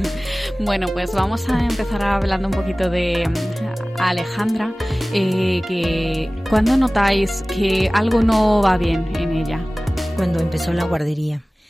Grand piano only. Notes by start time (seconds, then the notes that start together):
0.04 D#5
0.25 C#5
0.46 C5
0.87 F4
1.08 A4
1.29 A#4
1.49 A4
1.80 A#4
2.01 C5
2.53 D#5
2.73 F5
3.35 D#5
3.56 C#5
3.77 C5
4.18 A#4
4.39 A4
4.59 A#4
4.80 A4
5.11 A#4
5.32 A#4
5.84 D#5
6.04 F5
6.67 D#5
6.87 C#5
7.08 A#4
7.49 F#4
7.70 A4
7.91 A#4
8.11 A4
8.42 A#4
8.63 A#4
9.15 D#5
9.35 F5
9.97 D#5
10.18 C#5
10.39 C5
10.80 A#4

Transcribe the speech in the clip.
Bueno, pues vamos a empezar hablando un poquito de mm, Alejandra. Eh, que ¿Cuándo notáis que algo no va bien en ella? Cuando empezó la guardería.